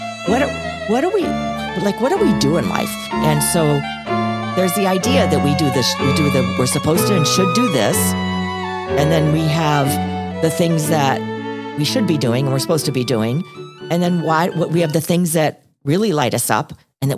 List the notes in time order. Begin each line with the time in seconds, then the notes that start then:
Already playing: E5
0.01 F5
0.24 E2 C#4 E5
0.62 F5
0.76 E5
1.10 C#5
1.21 D2 D4 D5 F5
1.58 G5
1.68 A4 A5
2.04 A#5
2.16 C#2 E4 C#5 A5
2.53 C#6
2.63 E5 D6
2.85 C#6
3.10 D2 F4 F5 A#5
3.37 A5
3.83 G5
4.06 A2 F4 D5 F5
4.42 G5
4.53 F5
4.89 D5
5.01 F#2 A4 C#5 F#5
5.73 A5
5.97 F#2 A4 D6
6.71 C#6
6.94 B2 A4 B4 D#6
7.68 C#6
7.91 F#2 F#4 A4 B5
8.64 A5
8.87 E2 G4 C#5
9.26 D5
9.36 G4 E5
9.72 G5
9.83 F#2 D4 A4 F#5
10.08 F#5
10.32 B4 E5
10.70 D5
10.81 A2 D4 A4
11.33 C#4
11.72 D4
11.83 A2 E4
12.21 F#4
12.32 E4
12.70 G4
12.82 D3 F#4 D6
13.06 D3 F#4
13.30 D3 F#4
13.54 D3 F#4 E6
13.78 D3 F#4 A5 F#6
14.04 D3 F#4
14.27 D3 F#4 A6
14.51 D3 F#4 G6
14.75 D3 G4 A#5 F#6